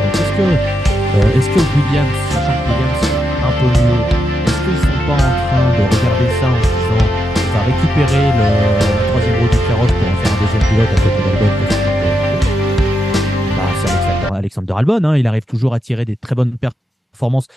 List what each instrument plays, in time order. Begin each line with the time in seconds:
Already playing: overdriven electric guitar G3 C4 D4 G4, clean electric guitar G3 C4 D4 G4, ambient pad G4 C5 D5 C6, soft synth lead D5
0.12 fingered electric bass G1, overdriven electric guitar G2 D3 G3 C4 D4 G4, clean electric guitar G4, snare, closed hi-hat, tambourine
0.17 soft synth lead D5
0.32 clean electric guitar C4
0.48 fingered electric bass G1, overdriven electric guitar C4 D4 G4, clean electric guitar D4
0.53 overdriven electric guitar G3
0.68 clean electric guitar G4
0.85 fingered electric bass G1, overdriven electric guitar G3 C4 D4, clean electric guitar G3, glockenspiel G5, kick, closed hi-hat
0.90 soft synth lead G4, overdriven electric guitar G4
1.05 clean electric guitar D4
1.21 fingered electric bass G1, clean electric guitar C4, overdriven electric guitar C4 D4 G4, kick
1.26 overdriven electric guitar G3
1.41 clean electric guitar D4
1.57 fingered electric bass G1, overdriven electric guitar G2 D3 G3 C4 D4 G4, clean electric guitar G4, snare, closed hi-hat, tambourine
1.77 clean electric guitar C4
1.93 fingered electric bass G1, overdriven electric guitar C4 D4 G4, clean electric guitar D4
1.98 overdriven electric guitar G3
2.14 clean electric guitar G4
2.29 fingered electric bass D2, overdriven electric guitar D3 F3 C4 D4 A4, clean electric guitar F3, ambient pad F4 A5, closed hi-hat
2.35 soft synth lead F5
2.49 clean electric guitar D4
2.65 fingered electric bass D2, clean electric guitar C4, overdriven electric guitar D4 A4
2.69 overdriven electric guitar C4, soft synth lead D5, glockenspiel C6
2.85 clean electric guitar D4
3.01 fingered electric bass D2, overdriven electric guitar D3 F3 C4 D4 A4, clean electric guitar A4, snare, closed hi-hat, tambourine
3.21 clean electric guitar C4
3.37 fingered electric bass D2, clean electric guitar D4, overdriven electric guitar D4 A4
3.42 overdriven electric guitar C4, soft synth lead D5
3.56 clean electric guitar A4
3.73 fingered electric bass D2, overdriven electric guitar F3 C4 D4, clean electric guitar F3, kick, closed hi-hat
3.78 overdriven electric guitar A4
3.93 clean electric guitar D4
4.09 fingered electric bass D2, clean electric guitar C4, overdriven electric guitar D4 A4, kick
4.14 overdriven electric guitar C4
4.28 clean electric guitar D4
4.46 fingered electric bass D2, overdriven electric guitar D3 F3 C4 D4 A4, clean electric guitar A4, glockenspiel F6, snare, closed hi-hat, tambourine
4.65 clean electric guitar C4
4.82 fingered electric bass D2, clean electric guitar D4, overdriven electric guitar D4 A4, kick
4.87 overdriven electric guitar C4
5.00 clean electric guitar A4
5.18 fingered electric bass F1, overdriven electric guitar F3 G3 C4 F4 A4, clean electric guitar F3, ambient pad G4 F5, soft synth lead F5, glockenspiel G6, kick, closed hi-hat
5.37 clean electric guitar C4
5.54 fingered electric bass F1, clean electric guitar A3, overdriven electric guitar F4 A4, soft synth lead D5
5.59 overdriven electric guitar C4
5.73 clean electric guitar C4
5.91 fingered electric bass F1, overdriven electric guitar F3 G3 C4 F4 A4, clean electric guitar G4, soft synth lead C5, snare, closed hi-hat, tambourine
6.10 clean electric guitar A3
6.26 fingered electric bass F1, clean electric guitar C4, overdriven electric guitar F4 A4
6.31 overdriven electric guitar C4, soft synth lead A4
6.46 clean electric guitar G4
6.62 fingered electric bass F1, clean electric guitar F3, overdriven electric guitar G3 C4 F4, kick, closed hi-hat
6.67 overdriven electric guitar A4
6.83 clean electric guitar C4
6.98 fingered electric bass F1, clean electric guitar A3, overdriven electric guitar F4 A4, kick
7.03 overdriven electric guitar C4
7.17 clean electric guitar C4
7.35 fingered electric bass F1, overdriven electric guitar F3 G3 C4 F4 A4, clean electric guitar G4, glockenspiel C7, snare, closed hi-hat, tambourine
7.54 clean electric guitar A3
7.70 fingered electric bass F1, clean electric guitar C4, overdriven electric guitar F4 A4
7.76 overdriven electric guitar C4
7.90 clean electric guitar G4
8.06 fingered electric bass F1, overdriven electric guitar F3 G3 C4 F4 A4, clean electric guitar F3, closed hi-hat
8.11 soft synth lead F5
8.26 clean electric guitar C4
8.41 fingered electric bass F1, clean electric guitar A3, overdriven electric guitar F4 A4, glockenspiel A6
8.47 overdriven electric guitar C4, soft synth lead D5
8.62 clean electric guitar C4
8.78 fingered electric bass F1, overdriven electric guitar F3 G3 C4 F4 A4, clean electric guitar G4, snare, closed hi-hat, tambourine
8.85 soft synth lead C5
8.98 clean electric guitar A3
9.14 fingered electric bass F1, clean electric guitar C4, overdriven electric guitar F4 A4
9.19 overdriven electric guitar C4, soft synth lead A4
9.34 clean electric guitar G4
9.51 fingered electric bass F1, clean electric guitar F3, overdriven electric guitar G3 C4 F4, kick, closed hi-hat
9.56 overdriven electric guitar A4
9.70 clean electric guitar C4
9.87 fingered electric bass F1, clean electric guitar A3, overdriven electric guitar F4 A4, kick
9.92 overdriven electric guitar C4
10.07 clean electric guitar C4
10.24 fingered electric bass F1, overdriven electric guitar F3 G3 C4 F4 A4, clean electric guitar G4, snare, closed hi-hat, tambourine
10.43 clean electric guitar A3
10.60 fingered electric bass F1, clean electric guitar C4, overdriven electric guitar F4 A4, glockenspiel C7, kick
10.65 overdriven electric guitar C4
10.80 clean electric guitar G4
10.96 fingered electric bass G1, overdriven electric guitar G2 D3 G3 C4, clean electric guitar G3, soft synth lead C5, ambient pad D5 C6, kick, closed hi-hat
11.00 overdriven electric guitar D4
11.16 clean electric guitar D4
11.32 fingered electric bass G1, clean electric guitar C4, overdriven electric guitar C4 D4, soft synth lead D5
11.38 overdriven electric guitar G3
11.51 clean electric guitar D4
11.69 fingered electric bass G1, overdriven electric guitar G2 D3 G3, clean electric guitar G4, soft synth lead D5, snare, closed hi-hat, tambourine
11.73 overdriven electric guitar C4 D4, glockenspiel A6
11.87 clean electric guitar C4
12.04 fingered electric bass G1, clean electric guitar D4, overdriven electric guitar D4
12.09 overdriven electric guitar G3 C4
12.23 clean electric guitar G4
12.41 fingered electric bass G1, overdriven electric guitar D3 G3, clean electric guitar G3, soft synth lead G4, kick, closed hi-hat
12.46 overdriven electric guitar C4 D4
12.59 clean electric guitar D4
12.78 fingered electric bass G1, clean electric guitar C4, overdriven electric guitar C4 D4, kick
12.83 overdriven electric guitar G3
12.96 clean electric guitar D4
13.14 fingered electric bass G1, overdriven electric guitar G2 D3 G3 C4, clean electric guitar G4, snare, closed hi-hat, tambourine
13.18 overdriven electric guitar D4
13.33 clean electric guitar C4
13.50 fingered electric bass G1, overdriven electric guitar C4 D4, clean electric guitar D4
13.56 overdriven electric guitar G3
13.68 clean electric guitar G4
13.86 fingered electric bass F1, overdriven electric guitar F2 C3 F3 A3 C4, clean electric guitar F3, soft synth lead F5, closed hi-hat
14.04 clean electric guitar F4
14.22 fingered electric bass F1, overdriven electric guitar A3 C4, clean electric guitar C4, soft synth lead D5, glockenspiel F6